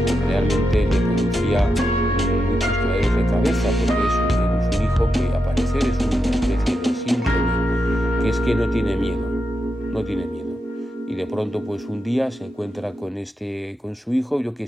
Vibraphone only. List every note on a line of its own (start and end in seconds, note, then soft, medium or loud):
0.00 0.90 A#3 medium
0.00 0.92 F4 medium
0.00 0.93 G#4 loud
0.90 1.52 A#3 loud
0.90 1.53 F4 medium
0.90 1.53 G#4 loud
1.56 2.98 A#3 medium
1.56 2.99 F4 medium
1.61 3.00 G#4 loud
3.01 4.24 A#3 medium
3.01 4.26 F4 medium
3.06 4.27 G#4 loud
7.22 11.49 A#3 medium
7.22 11.52 C#4 medium
7.27 11.54 F4 medium
7.27 11.57 G#4 loud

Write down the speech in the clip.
realmente le producía muchos quebraderos de cabeza porque es un, hijo que a parecer es una especie de síndrome que es que no tiene miedo no tiene miedo. Y de pronto pues un día se encuentra con este con su hijo yo que